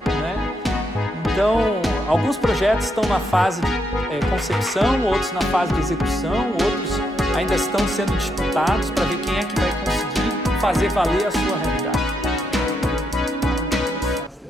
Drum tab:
HH |----------------|----------------|----------------|xxxxxxxxxxxxxxxx|
CP |----------------|------------xxxx|----------------|----------------|
SD |----o-------o---|----o-----------|----o-------o---|----o-------o---|
BD |o---o---o---o---|o---o---o---o---|o-----o-o-------|o-----o---o-----|

HH |xxxxxxxxxxxxxxxx|xxxxxxxxxxxxxxox|
CP |----------------|----x-------x---|
SD |----o-------o---|----o-------o---|
BD |o-----o-o-------|o-----o---o-----|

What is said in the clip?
né? Então, alguns projetos estão na fase de é, concepção, outros na fase de execução, outros ainda estão sendo disputados para ver quem é que vai conseguir fazer valer a sua realidade. Já deveria ter